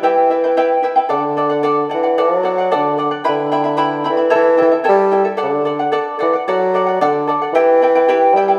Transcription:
<<
  \new Staff \with { instrumentName = "Charango" } { \time 2/4 \key d \mixolydian \tempo 4 = 112 <e' g' b' e'' g''>8 <e' b' e'' g''>16 <e' b' g''>16 <e' g' b' e'' g''>8 <e' b' e'' g''>16 <e' b' g''>16 | <a' d'' fis''>8 <a' d'' fis''>16 <d'' fis''>16 <a' d'' fis''>8 <a' d'' fis''>16 <d'' fis''>16 | <a' d'' fis''>8 <a' d'' fis''>16 <d'' fis''>16 <a' d'' fis''>8 <a' d'' fis''>16 <d'' fis''>16 | <e' b' e'' g'' b''>8 <e' e'' g'' b''>16 <e' e'' b''>16 <e' b' e'' g'' b''>8 <e' e'' g'' b''>16 <e' e'' b''>16 |
<e' a' cis'' e'' g''>8 <e' a' e'' g''>16 <e' a' e''>16 <e' a' cis'' e'' g''>8 <e' a' e'' g''>16 <e' a' e''>16 | <a' d'' fis''>8 <a' d'' fis''>16 <d'' fis''>16 <a' d'' fis''>8 <a' d'' fis''>16 <d'' fis''>16 | <a' d'' fis''>8 <a' d'' fis''>16 <d'' fis''>16 <a' d'' fis''>8 <a' d'' fis''>16 <d'' fis''>16 | <e' g' b' e'' g''>8 <e' b' e'' g''>16 <e' b' g''>16 <e' g' b' e'' g''>8 <e' b' e'' g''>16 <e' b' g''>16 | }
  \new Staff \with { instrumentName = "Bassoon" } { \clef bass \time 2/4 \key d \mixolydian e4. r8 | d4. e8 | fis4 d8. r16 | d4. e8 |
e8 e8 g8. r16 | d4 r8 e8 | fis4 d8. r16 | e4. g8 | }
>>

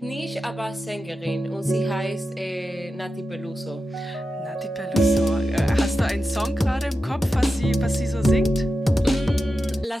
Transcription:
<<
  \new Staff \with { instrumentName = "Synth keys" } { \time 4/4 \key cis \minor \tempo 4 = 146 << { r1 | r1 | r4. fis''8 dis''4 cis''4 | r1 |
r1 | r1 | } \\ { <cis gis e' cis''>2. <cis gis e' cis''>4 | <cis a fis' cis''>1~ | <cis a fis' cis''>1 | <gis cis' e' cis''>1~ |
<gis cis' e' cis''>2~ <gis cis' e' cis''>8 <cis gis e' cis''>4. | <cis a fis' cis''>1 | } >> }
  \new Staff \with { instrumentName = "808-style bass" } { \clef bass \time 4/4 \key cis \minor r1 | r1 | r1 | cis,8 cis,4 cis16 bis,,8. cis,4. |
cis,4 cis16 cis,16 cis,16 bis,,8. cis,8 cis,4 | fis,,8 fis,,8 r8 fis,16 fis,,8. cis,4. | }
  \new DrumStaff \with { instrumentName = "Drums" } \drummode { \time 4/4 r4 r4 r4 r4 | r4 r4 r4 r4 | r4 r4 r4 r4 | <cymc hh bd>8 hh16 hh16 r8 <hh bd>16 <hh bd>16 sn8 bd16 hh16 r16 hh32 hh32 hh32 hh16. |
<hh bd>8 hh16 hh16 r8 <hh bd>16 <hh bd>16 sn8. hh16 r16 hh8. | <hh bd>8 hh16 hh16 r8 <hh bd>16 <hh bd>16 sn8 bd16 hh16 r16 hh32 hh32 hh32 hh16. | }
>>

